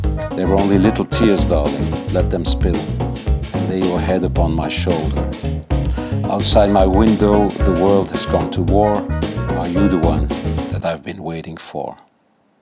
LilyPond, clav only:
\new Staff \with { instrumentName = "Clav" } { \time 4/4 \key gis \dorian \tempo 4 = 111 <gis, dis>16 r16 <b cis'>16 r16 <gis, dis>16 r16 <fis ais b cis'>16 <b cis'>16 <gis, dis>16 r16 <fis ais b cis'>16 <b cis'>16 <b cis'>16 <gis, dis>16 <b cis'>16 r16 | <gis, dis>16 r16 <b cis'>16 r16 <gis, dis>16 r16 <fis ais b cis'>16 <b cis'>16 <gis, dis>16 r16 <fis ais b cis'>16 <b cis'>16 <b cis'>16 <gis, dis>16 <b cis'>16 r16 | cis16 r16 <b dis'>16 r16 cis16 r16 <eis b dis'>16 <b dis'>16 cis16 r16 <eis b dis'>16 <b dis'>16 <b dis'>16 cis16 <b dis'>16 r16 | <gis, dis>16 r16 <b cis'>16 r16 <gis, dis>16 r16 <fis ais b cis'>16 <b cis'>16 <gis, dis>16 r16 <fis ais b cis'>16 <b cis'>16 r8 <fis ais b cis'>16 r16 |
<gis, dis>16 r16 <b cis'>16 r16 <gis, dis>16 r16 <fis ais b cis'>16 <b cis'>16 <gis, dis>16 r16 <fis ais b cis'>16 <b cis'>16 <b cis'>16 <gis, dis>16 <b cis'>16 r16 | }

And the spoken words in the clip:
They were only little tears, darling. Let them spill, and lay your head upon my shoulder. Outside my window, the world has gone to war. Are you the one that I've been waiting for?